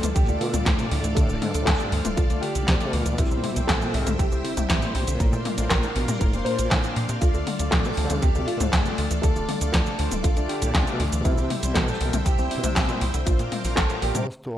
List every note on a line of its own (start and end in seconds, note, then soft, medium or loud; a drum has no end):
0.00 0.14 D2 medium
0.00 0.12 E3 medium
0.00 0.17 A4 loud
0.00 3.14 A4 medium
0.00 3.14 D5 medium
0.00 3.14 F5 medium
0.00 3.14 D6 medium
0.00 closed hi-hat medium
0.00 high tom medium
0.00 cabasa medium
0.14 0.26 D2 loud
0.14 0.25 D3 medium
0.14 0.39 G4 loud
0.14 kick loud
0.14 closed hi-hat medium
0.14 cabasa soft
0.28 0.39 D2 medium
0.28 0.40 D3 medium
0.28 0.53 A3 medium
0.28 0.53 D4 medium
0.28 0.53 F4 medium
0.28 0.53 D5 loud
0.28 cabasa soft
0.40 0.53 D3 loud
0.40 0.87 F4 medium
0.40 open hi-hat loud
0.54 0.64 D2 medium
0.54 0.62 D3 medium
0.54 closed hi-hat medium
0.54 high tom medium
0.54 cabasa medium
0.66 0.77 D2 loud
0.66 0.75 F3 medium
0.66 1.14 A3 medium
0.66 1.14 D4 medium
0.66 1.14 F4 medium
0.66 1.14 D5 loud
0.66 kick loud
0.66 snare loud
0.66 clap loud
0.66 closed hi-hat medium
0.66 cabasa soft
0.79 0.88 C3 medium
0.79 closed hi-hat soft
0.79 cabasa soft
0.91 1.02 D2 medium
0.91 1.00 D3 medium
0.91 open hi-hat loud
1.04 1.15 D2 medium
1.04 1.13 E3 medium
1.04 closed hi-hat medium
1.04 cabasa medium
1.15 1.27 D2 loud
1.15 1.25 D3 medium
1.15 1.52 A3 medium
1.15 1.52 D4 medium
1.15 1.52 F4 medium
1.15 1.63 A4 loud
1.15 1.51 D5 medium
1.15 kick loud
1.15 closed hi-hat medium
1.15 cabasa soft
1.29 1.40 D1 medium
1.29 1.41 D3 medium
1.29 cabasa soft
1.42 1.53 D3 loud
1.42 open hi-hat loud
1.42 high tom medium
1.54 1.65 D2 medium
1.54 1.63 D3 medium
1.54 1.89 A3 medium
1.54 1.89 D4 medium
1.54 1.89 F4 medium
1.54 1.89 D5 medium
1.54 closed hi-hat medium
1.54 cabasa medium
1.65 1.78 D2 loud
1.65 1.76 F3 medium
1.65 2.18 A4 loud
1.65 kick loud
1.65 snare loud
1.65 clap loud
1.65 closed hi-hat medium
1.65 cabasa soft
1.80 1.88 C3 medium
1.80 cabasa soft
1.92 2.03 D2 loud
1.92 2.01 D3 medium
1.92 2.07 A3 medium
1.92 2.07 D4 medium
1.92 2.07 F4 medium
1.92 2.07 C5 loud
1.92 open hi-hat loud
2.05 2.15 D1 medium
2.05 2.14 E3 medium
2.05 closed hi-hat medium
2.05 high tom medium
2.05 cabasa medium
2.16 2.28 C2 loud
2.16 2.26 D3 medium
2.16 2.40 F4 medium
2.16 kick loud
2.16 closed hi-hat medium
2.16 cabasa soft
2.30 2.41 C2 medium
2.30 2.41 D3 medium
2.30 2.54 A3 medium
2.30 2.54 D4 medium
2.30 2.54 F4 medium
2.30 2.54 D5 loud
2.30 closed hi-hat soft
2.30 cabasa soft
2.41 2.54 D3 loud
2.41 2.89 G4 loud
2.41 open hi-hat loud
2.55 2.66 C2 medium
2.55 2.64 D3 medium
2.55 closed hi-hat medium
2.55 cabasa medium
2.68 2.78 D2 loud
2.68 2.77 F3 medium
2.68 3.15 A3 medium
2.68 3.15 D4 medium
2.68 3.15 F4 medium
2.68 3.15 D5 loud
2.68 kick loud
2.68 snare loud
2.68 clap loud
2.68 closed hi-hat medium
2.68 cabasa soft
2.80 2.89 C3 medium
2.80 closed hi-hat soft
2.80 cabasa soft
2.93 3.04 D2 medium
2.93 3.02 D3 medium
2.93 open hi-hat loud
3.06 3.16 D2 medium
3.06 3.15 E3 medium
3.06 closed hi-hat medium
3.06 cabasa medium
3.17 3.29 C2 loud
3.17 3.27 C3 medium
3.17 3.53 G3 medium
3.17 3.53 C4 medium
3.17 3.70 E4 loud
3.17 3.53 E4 medium
3.17 3.53 C5 medium
3.17 5.18 C5 medium
3.17 5.18 E5 medium
3.17 5.18 G5 medium
3.17 5.18 E6 medium
3.17 kick loud
3.17 closed hi-hat medium
3.17 cabasa soft
3.31 3.42 C2 medium
3.31 3.42 C3 medium
3.31 cabasa soft
3.44 3.55 C3 loud
3.44 open hi-hat loud
3.44 high tom medium
3.56 3.67 C2 medium
3.56 3.65 C3 medium
3.56 3.91 G3 medium
3.56 3.91 C4 medium
3.56 3.91 E4 medium
3.56 3.91 C5 medium
3.56 closed hi-hat medium
3.56 cabasa medium
3.67 3.79 C2 loud
3.67 3.78 E3 medium
3.67 4.20 A4 loud
3.67 kick loud
3.67 snare loud
3.67 clap loud
3.67 closed hi-hat medium
3.67 cabasa medium
3.81 3.90 A#2 medium
3.81 cabasa soft
3.94 4.05 C2 loud
3.94 4.03 C3 medium
3.94 4.09 G3 medium
3.94 4.09 C4 medium
3.94 4.09 E4 medium
3.94 4.09 A#4 loud
3.94 open hi-hat loud
4.07 4.17 C2 medium
4.07 4.15 D3 medium
4.07 closed hi-hat medium
4.07 high tom medium
4.07 cabasa medium
4.18 4.30 C2 loud
4.18 4.28 C3 medium
4.18 4.24 G4 loud
4.18 kick loud
4.18 closed hi-hat medium
4.18 cabasa medium
4.32 4.42 C2 medium
4.32 4.43 C3 medium
4.32 4.56 G3 medium
4.32 4.56 C4 medium
4.32 4.56 E4 medium
4.32 4.56 C5 loud
4.32 cabasa soft
4.43 4.56 C3 loud
4.43 4.91 E4 medium
4.43 open hi-hat loud
4.57 4.68 C2 medium
4.57 4.66 C3 medium
4.57 closed hi-hat medium
4.57 high tom medium
4.57 cabasa medium
4.70 4.80 C2 loud
4.70 4.78 E3 medium
4.70 5.17 G3 medium
4.70 5.17 C4 medium
4.70 5.17 E4 medium
4.70 5.17 C5 loud
4.70 kick loud
4.70 snare loud
4.70 clap loud
4.70 closed hi-hat medium
4.70 cabasa soft
4.82 4.91 A#2 medium
4.82 closed hi-hat soft
4.82 cabasa soft
4.95 5.05 C2 medium
4.95 5.04 C3 medium
4.95 open hi-hat loud
5.08 5.18 C2 medium
5.08 5.16 D3 medium
5.08 closed hi-hat medium
5.08 cabasa medium
5.19 5.31 A#1 loud
5.19 5.29 A#2 medium
5.19 5.55 A#3 medium
5.19 5.55 D4 medium
5.19 5.55 F4 medium
5.19 5.68 A#4 medium
5.19 7.20 A#4 medium
5.19 5.55 C5 medium
5.19 11.21 D5 medium
5.19 11.21 F5 medium
5.19 7.20 C6 medium
5.19 kick loud
5.19 closed hi-hat medium
5.19 cabasa soft
5.33 5.43 A#2 medium
5.33 5.44 A#2 medium
5.33 cabasa soft
5.45 5.57 A#2 loud
5.45 open hi-hat loud
5.45 high tom medium
5.58 5.68 A#1 medium
5.58 5.67 A#2 medium
5.58 5.93 A#3 medium
5.58 5.93 D4 medium
5.58 5.93 F4 medium
5.58 5.93 C5 loud
5.58 closed hi-hat medium
5.58 cabasa medium
5.69 5.81 A#1 loud
5.69 5.79 D3 medium
5.69 6.18 A#4 loud
5.69 kick loud
5.69 snare loud
5.69 clap loud
5.69 closed hi-hat medium
5.69 cabasa medium
5.83 5.92 A2 medium
5.83 cabasa soft
5.96 6.06 A#1 loud
5.96 6.04 A#2 medium
5.96 6.11 A#3 medium
5.96 6.11 D4 medium
5.96 6.11 F4 medium
5.96 6.11 A#4 loud
5.96 open hi-hat loud
6.08 6.19 A#2 medium
6.08 6.17 C3 medium
6.08 closed hi-hat medium
6.08 high tom medium
6.08 cabasa medium
6.19 6.31 F1 loud
6.19 6.30 A#2 medium
6.19 6.25 A#4 loud
6.19 kick loud
6.19 closed hi-hat medium
6.19 cabasa medium
6.33 6.44 F1 medium
6.33 6.45 A#2 medium
6.33 6.58 A#3 medium
6.33 6.58 D4 medium
6.33 6.58 F4 medium
6.33 6.58 C5 loud
6.33 closed hi-hat soft
6.33 cabasa soft
6.45 6.58 A#2 loud
6.45 6.92 C5 loud
6.45 open hi-hat loud
6.59 6.69 A#1 medium
6.59 6.68 A#2 medium
6.59 closed hi-hat medium
6.59 cabasa medium
6.71 6.82 A#2 loud
6.71 6.80 D3 medium
6.71 7.19 A#3 medium
6.71 7.19 D4 medium
6.71 7.19 F4 medium
6.71 7.19 C5 loud
6.71 kick loud
6.71 snare loud
6.71 clap loud
6.71 closed hi-hat medium
6.71 cabasa medium
6.84 6.93 A2 medium
6.84 closed hi-hat soft
6.84 cabasa soft
6.96 7.07 A#2 loud
6.96 7.05 A#2 medium
6.96 open hi-hat loud
7.09 7.20 A#2 medium
7.09 7.18 C3 medium
7.09 closed hi-hat medium
7.09 cabasa medium
7.20 7.32 D2 loud
7.20 7.31 D3 medium
7.20 7.57 A3 medium
7.20 7.57 D4 medium
7.20 7.68 F4 loud
7.20 7.57 F4 medium
7.20 11.21 A4 medium
7.20 7.57 D5 medium
7.20 11.21 D6 medium
7.20 kick loud
7.20 closed hi-hat medium
7.20 cabasa medium
7.34 7.45 D2 medium
7.34 7.46 D3 medium
7.34 cabasa soft
7.47 7.58 D3 loud
7.47 open hi-hat loud
7.47 high tom medium
7.59 7.70 D2 medium
7.59 7.68 D3 medium
7.59 7.94 A3 medium
7.59 7.94 D4 medium
7.59 7.94 F4 medium
7.59 7.94 D5 medium
7.59 closed hi-hat soft
7.59 cabasa medium
7.71 7.83 D2 loud
7.71 7.81 F3 medium
7.71 8.18 A4 loud
7.71 kick loud
7.71 snare loud
7.71 clap medium
7.71 closed hi-hat medium
7.71 cabasa medium
7.85 7.94 C3 medium
7.85 cabasa soft
7.97 8.08 D2 loud
7.97 8.06 D3 medium
7.97 8.13 A3 medium
7.97 8.13 D4 medium
7.97 8.13 F4 medium
7.97 8.13 C5 loud
7.97 open hi-hat loud
8.10 8.21 D2 medium
8.10 8.19 E3 medium
8.10 closed hi-hat medium
8.10 high tom medium
8.10 cabasa medium
8.21 8.33 D2 loud
8.21 8.31 D3 medium
8.21 8.48 G4 loud
8.21 kick loud
8.21 closed hi-hat medium
8.21 cabasa medium
8.35 8.46 D2 medium
8.35 8.47 D3 medium
8.35 8.59 A3 medium
8.35 8.59 D4 medium
8.35 8.59 F4 medium
8.35 8.59 D5 loud
8.35 cabasa soft
8.47 8.59 D3 loud
8.47 8.94 F4 loud
8.47 open hi-hat loud
8.60 8.71 D2 medium
8.60 8.69 D3 medium
8.60 closed hi-hat medium
8.60 high tom medium
8.60 cabasa medium
8.73 8.84 D2 loud
8.73 8.82 F3 medium
8.73 9.20 A3 medium
8.73 9.20 D4 medium
8.73 9.20 F4 medium
8.73 9.20 D5 loud
8.73 kick loud
8.73 snare loud
8.73 clap loud
8.73 closed hi-hat medium
8.73 cabasa medium
8.86 8.94 C3 medium
8.86 closed hi-hat soft
8.86 cabasa soft
8.98 9.09 D2 loud
8.98 9.07 D3 medium
8.98 open hi-hat loud
9.11 9.21 D2 medium
9.11 9.20 E3 medium
9.11 closed hi-hat soft
9.11 cabasa medium
9.22 9.34 D2 loud
9.22 9.32 D3 medium
9.22 9.58 A3 medium
9.22 9.58 D4 medium
9.22 9.58 F4 medium
9.22 9.71 A4 loud
9.22 9.58 D5 medium
9.22 kick loud
9.22 closed hi-hat medium
9.22 cabasa medium
9.36 9.47 D1 medium
9.36 9.47 D3 medium
9.36 cabasa soft
9.49 9.60 D3 loud
9.49 open hi-hat loud
9.49 high tom medium
9.61 9.72 D2 medium
9.61 9.70 D3 medium
9.61 9.96 A3 medium
9.61 9.96 D4 medium
9.61 9.96 F4 medium
9.61 9.96 D5 loud
9.61 closed hi-hat medium
9.61 cabasa medium
9.72 9.84 D2 loud
9.72 9.83 F3 medium
9.72 10.25 A4 loud
9.72 kick loud
9.72 snare loud
9.72 clap loud
9.72 closed hi-hat medium
9.72 cabasa medium
9.86 9.95 C3 medium
9.86 cabasa soft
9.99 10.10 D2 medium
9.99 10.08 D3 medium
9.99 10.14 A3 medium
9.99 10.14 D4 medium
9.99 10.14 F4 medium
9.99 10.14 C5 loud
9.99 open hi-hat loud
10.12 10.22 D1 medium
10.12 10.20 E3 medium
10.12 closed hi-hat medium
10.12 high tom medium
10.12 cabasa medium
10.23 10.35 C2 loud
10.23 10.33 D3 medium
10.23 10.47 F4 loud
10.23 kick loud
10.23 closed hi-hat medium
10.23 cabasa medium
10.37 10.47 C2 medium
10.37 10.48 D3 medium
10.37 10.61 A3 loud
10.37 10.61 D4 medium
10.37 10.61 F4 medium
10.37 10.61 D5 loud
10.37 closed hi-hat soft
10.37 cabasa soft
10.48 10.61 D3 loud
10.48 10.96 G4 medium
10.48 open hi-hat loud
10.62 10.73 C2 medium
10.62 10.71 D3 medium
10.62 closed hi-hat medium
10.62 cabasa medium
10.75 10.85 D2 loud
10.75 10.83 F3 medium
10.75 11.22 A3 loud
10.75 11.22 D4 medium
10.75 11.22 F4 medium
10.75 11.22 D5 loud
10.75 kick loud
10.75 snare loud
10.75 clap loud
10.75 closed hi-hat medium
10.75 cabasa medium
10.87 10.96 C3 medium
10.87 closed hi-hat soft
10.87 cabasa soft
11.00 11.10 D2 medium
11.00 11.09 D3 medium
11.00 open hi-hat loud
11.12 11.23 D2 medium
11.12 11.21 E3 medium
11.12 closed hi-hat medium
11.12 cabasa medium
11.24 11.36 C2 loud
11.24 11.34 C3 medium
11.24 11.60 G3 medium
11.24 11.60 C4 medium
11.24 11.76 E4 medium
11.24 11.60 E4 medium
11.24 11.60 C5 medium
11.24 14.27 C5 medium
11.24 13.25 E5 medium
11.24 13.25 G5 medium
11.24 13.25 E6 medium
11.24 kick loud
11.24 closed hi-hat medium
11.24 cabasa medium
11.38 11.48 C2 medium
11.38 11.49 C3 medium
11.38 cabasa soft
11.50 11.62 C3 loud
11.50 open hi-hat loud
11.50 high tom medium
11.63 11.73 C2 medium
11.63 11.72 C3 medium
11.63 11.98 G3 medium
11.63 11.98 C4 medium
11.63 11.98 E4 medium
11.63 11.98 C5 medium
11.63 closed hi-hat medium
11.63 cabasa medium
11.74 11.86 C2 loud
11.74 11.84 E3 medium
11.74 12.22 A4 loud
11.74 kick loud
11.74 snare loud
11.74 clap loud
11.74 closed hi-hat medium
11.74 cabasa soft
11.88 11.97 A#2 medium
11.88 cabasa soft
12.01 12.11 C2 loud
12.01 12.10 C3 medium
12.01 12.16 G3 medium
12.01 12.16 C4 medium
12.01 12.16 E4 medium
12.01 12.16 A#4 loud
12.01 open hi-hat loud
12.13 12.24 C2 medium
12.13 12.22 D3 medium
12.13 closed hi-hat medium
12.13 high tom medium
12.13 cabasa medium
12.25 12.36 C2 loud
12.25 12.35 C3 medium
12.25 12.51 G4 loud
12.25 kick loud
12.25 closed hi-hat medium
12.25 cabasa medium
12.38 12.49 C2 medium
12.38 12.50 C3 medium
12.38 12.63 G3 medium
12.38 12.63 C4 medium
12.38 12.63 E4 medium
12.38 12.63 C5 loud
12.38 cabasa soft
12.50 12.63 C3 loud
12.50 12.97 E4 medium
12.50 open hi-hat loud
12.64 12.74 C2 medium
12.64 12.73 C3 medium
12.64 closed hi-hat medium
12.64 high tom medium
12.64 cabasa medium
12.76 12.87 C2 loud
12.76 12.85 E3 medium
12.76 13.24 G3 medium
12.76 13.24 C4 medium
12.76 13.24 E4 medium
12.76 13.24 C5 loud
12.76 kick loud
12.76 snare loud
12.76 clap loud
12.76 closed hi-hat medium
12.76 cabasa medium
12.89 12.98 A#2 medium
12.89 closed hi-hat soft
12.89 cabasa soft
13.01 13.12 C2 loud
13.01 13.10 C3 medium
13.01 open hi-hat loud
13.14 13.25 C2 medium
13.14 13.23 D3 medium
13.14 closed hi-hat medium
13.14 cabasa medium
13.25 13.37 A#1 loud
13.25 13.36 A#2 medium
13.25 13.62 A#3 medium
13.25 13.62 D4 medium
13.25 13.78 F4 medium
13.25 13.62 F4 medium
13.25 13.62 C5 medium
13.25 14.27 F5 medium
13.25 14.27 A#5 medium
13.25 14.27 D6 medium
13.25 kick loud
13.25 closed hi-hat medium
13.25 cabasa medium
13.39 13.50 A#2 medium
13.39 13.51 A#2 medium
13.39 closed hi-hat soft
13.39 cabasa soft
13.52 13.63 A#2 loud
13.52 open hi-hat loud
13.52 high tom medium
13.64 13.75 A#1 medium
13.64 13.73 A#2 medium
13.64 13.99 A#3 medium
13.64 13.99 D4 medium
13.64 13.99 F4 medium
13.64 13.99 C5 medium
13.64 open hi-hat medium
13.64 cabasa medium
13.76 13.88 A#1 loud
13.76 13.86 D3 medium
13.76 14.02 A4 loud
13.76 kick loud
13.76 snare loud
13.76 clap loud
13.76 closed hi-hat medium
13.76 cabasa medium
13.90 13.99 A2 medium
13.90 closed hi-hat soft
13.90 cabasa soft
14.01 14.13 A#1 loud
14.01 14.11 A#2 medium
14.01 14.18 A#3 medium
14.01 14.18 D4 medium
14.01 14.18 F4 medium
14.01 14.27 G4 loud
14.01 14.18 A#4 loud
14.01 open hi-hat loud
14.15 14.26 A#2 medium
14.15 14.24 C3 medium
14.15 closed hi-hat medium
14.15 high tom medium
14.15 cabasa medium